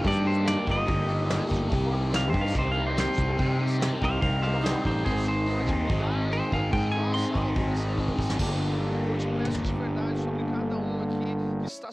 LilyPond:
<<
  \new Staff \with { instrumentName = "Clean electric guitar" } { \time 4/4 \key g \phrygian \tempo 4 = 144 d''8 c''8 d''8 ees''2~ ees''8~ | ees''8 r8 \tuplet 3/2 { f''8 c''8 f''8 c''8 f''8 c''8 } c''4~ | c''4 r8 <c'' f''>8 <c'' f''>8 <c'' f''>8 <ees' c''>8 <ees' c''>8 | <aes' c''>8 c''2 r8 c''8 f''8 |
g''8 aes''8 c'''2 r4 | r1 | r1 | }
  \new Staff \with { instrumentName = "Overdriven electric guitar" } { \time 4/4 \key g \phrygian <bes ees' g'>8 <ees' g'>8 <bes ees' g'>8 <ees' g'>8 <bes ees' g'>8 <bes ees' g'>8 <bes ees' g'>8 <ees' g'>8 | <g c' ees' g'>8 <c' ees' g'>8 <g c' ees' g'>8 <c' ees' g'>8 <g c' ees' g'>8 <g c' ees' g'>8 <g c' ees' g'>8 <c' ees' g'>8 | <g c' ees' g'>8 <c' ees' g'>8 <g c' ees' g'>8 <c' ees' g'>8 <g c' ees' g'>8 <g c' ees' g'>8 <g c' ees' g'>8 <c' ees' g'>8 | <c' ees' aes'>8 <ees' aes'>8 <c' ees' aes'>8 <ees' aes'>8 <c' ees' aes'>8 <c' ees' aes'>8 <c' ees' aes'>8 <ees' aes'>8 |
<c' ees' aes'>8 <ees' aes'>8 <c' ees' aes'>8 <ees' aes'>8 <c' ees' aes'>8 <c' ees' aes'>8 <c' ees' aes'>8 <ees' aes'>8 | <bes d' g'>1~ | <bes d' g'>1 | }
  \new Staff \with { instrumentName = "Overdriven electric guitar" } { \clef bass \time 4/4 \key g \phrygian <g, ees g>8 ees8 bes8 ees'8 g8 ees8 g8 ees8 | c8 c8 c'8 ees'8 g8 c8 g8 c8 | c8 c8 c'8 ees'8 g8 c8 g8 c8 | aes,8 ees8 c'8 ees'8 aes8 ees8 aes8 ees8 |
aes,8 ees8 c'8 ees'8 aes8 ees8 aes8 ees8 | <g, d g bes d'>1~ | <g, d g bes d'>1 | }
  \new Staff \with { instrumentName = "Picked electric bass" } { \clef bass \time 4/4 \key g \phrygian g,4. g,,8 g,,4. g,,8 | c,4. g,8 c,4. c,8 | c4. c,8 c,4. a,,8 | aes,,4. ees,8 aes,,4. aes,,8 |
aes,4. aes,,8 aes,,4. aes,,8 | g,,1~ | g,,1 | }
  \new DrumStaff \with { instrumentName = "Drums" } \drummode { \time 4/4 <hho bd>4 <hho sn>8 bd8 <hho bd>4 <hho sn>8 bd8 | <hho bd>4 <hho sn>8 bd8 <hho bd>4 <hho sn>8 bd8 | <hho bd>4 <hho sn>8 bd8 <hho bd>4 sn8 bd8 | <hho bd>4 hho8 bd8 <hho bd>4 hho8 bd8 |
<hho bd>4 hho8 bd8 <hho bd>4 bd16 bd16 bd16 sn16 | <cymc bd>4 r4 r8 toml16 tomfh16 bd4 | r4 r4 r4 r4 | }
>>